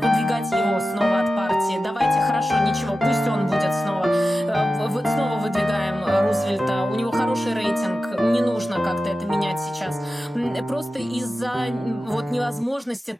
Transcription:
<<
  \new Staff \with { instrumentName = "Grand piano" } { \time 3/4 \key ees \major \tempo 4 = 58 << { g''8 f''8 ees''8 bes''8 aes''8 g''8 | f''8 ees''8 d''8 g''8 f''8 ees''8 | d''8 c''8 bes'8 ees''8 d''8 c''8 | bes'2 r4 | } \\ { bes2 c'4 | bes2 bes4 | c'4 ees'4 f'4 | ees'2. | } >> }
  \new Staff \with { instrumentName = "Grand piano" } { \clef bass \time 3/4 \key ees \major ees8 g8 bes8 g8 ees8 ees,8 | d8 ees8 f8 d8 ees8 ees,8 | aes,8 c8 bes,8 bes8 bes,8 f,8 | ees8 d8 c8 bes,8 c8 d8 | }
>>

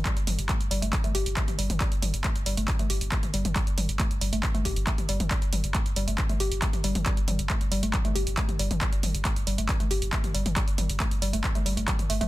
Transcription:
<<
  \new Staff \with { instrumentName = "Synth arpeggio sound" } { \clef bass \time 4/4 \key c \dorian \tempo 4 = 137 g16 r16 g16 r16 a16 r16 g16 a16 g16 a16 g'16 r16 a16 r16 g16 r16 | g16 r16 g16 r16 a16 r16 g16 a16 g16 a16 g'16 r16 a16 r16 g16 r16 | g16 r16 g16 r16 a16 r16 g16 a16 g16 a16 g'16 r16 a16 r16 g16 r16 | g16 r16 g16 r16 a16 r16 g16 a16 g16 a16 g'16 r16 a16 r16 g16 r16 |
g16 r16 g16 r16 a16 r16 g16 a16 g16 a16 g'16 r16 a16 r16 g16 r16 | g16 r16 g16 r16 a16 r16 g16 a16 g16 a16 g'16 r16 a16 r16 g16 r16 | g16 r16 g16 r16 a16 r16 g16 a16 g16 a16 g16 a16 g16 r16 a16 a16 | }
  \new Staff \with { instrumentName = "Sub bass" } { \clef bass \time 4/4 \key c \dorian r16 g,,16 g,,16 g,,16 r16 g,,16 g,,16 g,,16 r16 g,,16 g,,16 g,,16 r16 g,,16 g,,16 g,,16 | r16 g,,16 g,,16 g,,16 r16 g,,16 g,,16 g,,16 r16 g,,16 g,,16 g,,16 r16 g,,16 g,,16 g,,16 | r16 g,,16 g,,16 g,,16 r16 g,,16 g,,16 g,,16 r16 g,,16 g,,16 g,,16 r16 g,,16 g,,16 g,,16 | r16 g,,16 g,,16 g,,16 r16 g,,16 g,,16 g,,16 r16 g,,16 g,,16 g,,16 r16 g,,16 g,,16 g,,16 |
r16 g,,16 g,,16 g,,16 r16 g,,16 g,,16 g,,16 r16 g,,16 g,,16 g,,16 r16 g,,16 g,,16 g,,16 | r16 g,,16 g,,16 g,,16 r16 g,,16 g,,16 g,,16 r16 g,,16 g,,16 g,,16 r16 g,,16 g,,16 g,,16 | r16 g,,16 g,,16 g,,16 r16 g,,16 g,,16 g,,16 r16 g,,16 g,,16 g,,16 r16 g,,16 g,,16 g,,16 | }
  \new DrumStaff \with { instrumentName = "Drums" } \drummode { \time 4/4 <hc hh bd>16 hh16 <hho toml>16 hh16 <hc hh bd>16 hh16 hho16 hh16 <hc hh bd>16 <hh toml>16 hho16 hh16 <hc hh bd>16 <hh toml>16 hho16 <hh toml>16 | <hc hh bd>16 hh16 <hho toml>16 hh16 <hc hh bd>16 hh16 hho16 hh16 <hc hh bd>16 <hh toml>16 hho16 hh16 <hc hh bd>16 <hh toml>16 hho16 <hh toml>16 | <hc hh bd>16 hh16 <hho toml>16 hh16 <hc hh bd>16 hh16 hho16 hh16 <hc hh bd>16 <hh toml>16 <hho bd>16 hh16 <hc hh bd>16 <hh toml>16 hho16 <hh toml>16 | <hc hh bd>16 hh16 <hho toml>16 hh16 <hc hh bd>16 hh16 hho16 hh16 <hc hh bd>16 <hh toml>16 hho16 hh16 <hc hh bd>16 <hh toml>16 hho16 <hh toml>16 |
<hc hh bd>16 hh16 <hho toml>16 hh16 <hc hh bd>16 hh16 hho16 hh16 <hc hh bd>16 <hh toml>16 hho16 hh16 <hc hh bd>16 <hh toml>16 hho16 <hh toml>16 | <hc hh bd>16 hh16 <hho toml>16 hh16 <hc hh bd>16 hh16 hho16 hh16 <hc hh bd>16 <hh toml>16 hho16 hh16 <hc hh bd>16 <hh toml>16 hho16 <hh toml>16 | <hc hh bd>16 hh16 <hho toml>16 hh16 <hc hh bd>16 hh16 hho16 hh16 <hc hh bd>16 <hh toml>16 hho16 hh16 <hc hh bd>16 <hh toml>16 hho16 <hh toml>16 | }
>>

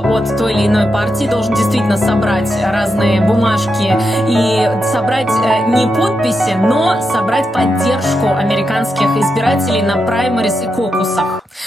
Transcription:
<<
  \new Staff \with { instrumentName = "Grand piano" } { \time 4/4 \key cis \minor \tempo 4 = 64 e''16 cis''16 dis''16 e''16 cis''16 e''8 gis''16 e''16 cis''16 dis''16 e''16 cis''16 e''16 cis'''16 gis''16 | fis''16 cis''16 dis''16 fis''16 cis''16 fis''8 a''16 fis''16 cis''16 dis''16 fis''16 cis''16 fis''16 cis'''16 a''16 | fis''16 cis''16 dis''16 fis''16 cis''16 fis''8 a''16 fis''16 d''16 e''16 fis''16 d''16 fis''8 a''16 | }
  \new Staff \with { instrumentName = "Grand piano" } { \clef bass \time 4/4 \key cis \minor cis,8 gis,4 <gis, cis'''>8 cis,4 gis,4 | a,8 a4 <a cis'''>8 a,4 a4 | fis,8 cis4 <cis cis'''>8 fis,8 fis4 <fis d'''>8 | }
>>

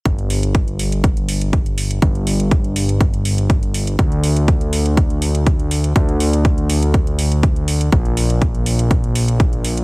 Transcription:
<<
  \new Staff \with { instrumentName = "Analog synth bass" } { \clef bass \time 4/4 \key g \dorian \tempo 4 = 122 g,,1 | g,,1 | d,1 | d,1 |
bes,,1 | }
  \new DrumStaff \with { instrumentName = "Drums" } \drummode { \time 4/4 <hh bd>16 hh16 hho16 hh16 <hh bd>16 hh16 hho16 hh16 <hh bd>16 hh16 hho16 hh16 <hh bd>16 hh16 hho16 hh16 | <hh bd>16 hh16 hho16 hh16 <hh bd>16 hh16 hho16 hh16 <hh bd>16 hh16 hho16 hh16 <hh bd>16 hh16 hho16 hh16 | <hh bd>16 hh16 hho16 hh16 <hh bd>16 hh16 hho16 hh16 <hh bd>16 hh16 hho16 hh16 <hh bd>16 hh16 hho16 hh16 | <hh bd>16 hh16 hho16 hh16 <hh bd>16 hh16 hho16 hh16 <hh bd>16 hh16 hho16 hh16 <hh bd>16 hh16 hho16 hh16 |
<hh bd>16 hh16 hho16 hh16 <hh bd>16 hh16 hho16 hh16 <hh bd>16 hh16 hho16 hh16 <hh bd>16 hh16 hho16 hh16 | }
>>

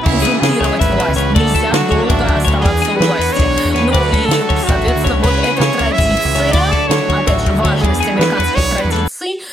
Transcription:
<<
  \new Staff \with { instrumentName = "Clean electric guitar" } { \time 7/8 \key d \lydian \tempo 4 = 162 cis''8 gis'4 cis''8 e''4 cis''8 | d''8 a'4 cis''8 e''4 cis''8 | d''8 gis'4 b'8 d'4 b'8 | d''8 a'4 cis''8 e''4 cis''8 |
cis''8 gis'4 cis''8 e''4 cis''8 | d''8 a'4 cis''8 e''4 cis''8 | d''8 gis'4 b'8 d''4 b'8 | }
  \new Staff \with { instrumentName = "Trumpet" } { \time 7/8 \key d \lydian e'4 gis'4 b'4 b'8 | a'4 fis'4 d'4 r8 | gis'4 b'4 cis''4 cis''8 | b'4 a'4 fis'4 r8 |
b'4 cis''4 e''4. | d''4 cis''4~ cis''16 r4 r16 | gis'4 b'4 cis''8. b'16 a'8 | }
  \new Staff \with { instrumentName = "Clean electric guitar" } { \time 7/8 \key d \lydian << { r8 b4 e'2 | r8 e'4 cis'16 e'16 fis'8 e'8 a8 | r8 fis'4 fis'8 gis'8 fis'8 d'8 | <fis e' fis'>8 cis'16 e'8. cis'16 e'16 e'8 e'8 cis'8 |
r8 e'4 e'8 gis'8 e'8 b8 | r8 e'4 e'8 fis'8 e'8 a8 | r8 fis'4 fis'8 gis'8 fis'8 d'8 | } \\ { cis4 e4 a,8 b,8 cis8 | d4 fis2~ fis8 | e,4 e2~ e8 | d4 fis2~ fis8 |
cis4 e2~ e8 | d4 fis2~ fis8 | e,4 e2~ e8 | } >> }
  \new Staff \with { instrumentName = "Overdriven electric guitar" } { \time 7/8 \key d \lydian <cis e gis cis' gis'>4 <cis e gis cis' gis'>8 <gis cis' gis'>4 <gis cis' gis'>4 | <d fis a d' fis'>4 <d fis a d' fis'>8 <a d' fis'>4 <a d' fis'>4 | <e b d' gis'>4 <e b d' gis'>8 <b d' gis'>4 <b d' gis'>4 | <d fis a d' fis'>4 <d fis a d' fis'>8 <a d' fis'>4 <a d' fis'>4 |
<cis e gis cis' gis'>4 <cis e gis cis' gis'>8 <gis cis' gis'>4 <gis cis' gis'>4 | <d fis a d' fis'>4 <d fis a d' fis'>8 <a d' fis'>4 <a d' fis'>4 | <e b d' gis'>4 <e b d' gis'>8 <b d' gis'>4 <b d' gis'>4 | }
  \new Staff \with { instrumentName = "Picked electric bass" } { \clef bass \time 7/8 \key d \lydian cis,8 r8 cis16 r16 cis,16 r16 gis,,8 r16 cis,16 cis,8 | d,8 r8 d16 r16 d,16 r16 a,,8 r16 d,16 d,8 | e,8 r8 e16 r16 e,16 r16 b,,8 r16 e,16 e,8 | d,8 r8 d16 r16 d,16 r16 a,,8 r16 d,16 c,8 |
cis,8 r8 cis16 r16 cis,16 r16 gis,,8 r16 cis,16 cis,8 | d,8 r8 d16 r16 d,16 r16 a,,8 r16 d,16 d,8 | e,8 r8 e16 r16 e,16 r16 b,,8 r16 e,16 e,8 | }
  \new DrumStaff \with { instrumentName = "Drums" } \drummode { \time 7/8 <cymc bd>8 cymr8 <cymr sn>8 <cymr sn>8 <bd cymr>8 cymr8 cymr8 | <bd cymr>8 <bd cymr>8 <cymr sn>8 <bd cymr>8 <bd cymr>8 <bd cymr>8 <bd cymr>8 | <bd cymr>8 cymr8 <cymr sn>8 cymr8 <bd cymr sn>8 cymr8 <cymr sn>8 | <bd cymr>8 <bd cymr>8 <cymr sn>8 <bd cymr>8 <bd cymr>8 <bd cymr>8 <bd cymr sn>8 |
<cymc bd>8 <cymr sn>8 <cymr sn>8 cymr8 <bd cymr>8 cymr8 <cymr sn>8 | <bd cymr>8 <bd cymr>8 <cymr sn>8 <bd cymr>8 <bd cymr sn>8 <bd cymr>8 <bd cymr>8 | <bd cymr>8 cymr8 <cymr sn>8 cymr8 <bd cymr sn>8 cymr8 cymr8 | }
>>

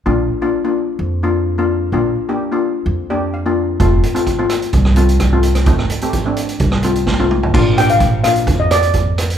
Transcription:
<<
  \new Staff \with { instrumentName = "Steel pan" } { \time 4/4 \key bes \major \tempo 4 = 128 r1 | r1 | r1 | r1 |
r8 g''16 f''8. f''8. ees''16 d''4. | }
  \new Staff \with { instrumentName = "Steel pan" } { \time 4/4 \key bes \major << { r1 | r2 r8 d''8 f''4 | r1 | r1 |
r1 | } \\ { <bes d' f'>8 r16 <bes d' f'>16 r16 <bes d' f'>8. r8 <bes d' f'>8 r16 <bes d' f'>8 r16 | <bes d' f'>8 r16 <bes d' g'>16 r16 <bes d' f'>8. r8 <bes d' g'>8 r16 <bes d' f'>8 r16 | <a c' f'>8 r16 <a c' f'>16 r16 <a c' f'>8. r8 <a c' f'>8 r16 <a c' f'>8 r16 | <a c' ees'>8 r16 <a c' g'>16 r16 <a c' d'>8. r8 <a c' f'>8 r16 <a c' f'>8 r16 |
<bes d' f'>16 r16 <bes d' g'>8 r8 <bes d' f'>4~ <bes d' f'>16 r4 r16 | } >> }
  \new Staff \with { instrumentName = "Upright bass" } { \clef bass \time 4/4 \key bes \major bes,,8 r4. f,2 | bes,,8 r4. f,2 | f,,8 r4. c,2 | f,,8 r4. c,2 |
bes,,4 bes,,4 f,2 | }
  \new DrumStaff \with { instrumentName = "Drums" } \drummode { \time 4/4 r4 r4 r4 r4 | r4 r4 r4 r4 | <hh bd>8 hh16 hh16 <hh bd>8 <hh ss>16 hh16 <hh bd>16 ss16 hh16 hh16 <hh bd ss>8 hh16 <hh ss>16 | <hh bd>16 ss16 hh16 hh16 <hh bd>8 hh16 hh16 <hh bd>16 ss16 hh16 hh16 <bd sn>16 tommh16 toml16 tomfh16 |
<cymc bd>8 <hh ss>16 hh16 <hh bd>8 <hh ss>16 hh16 <hh bd>8 <hh ss>16 hh16 <hh bd>8 <hh ss>16 hh16 | }
>>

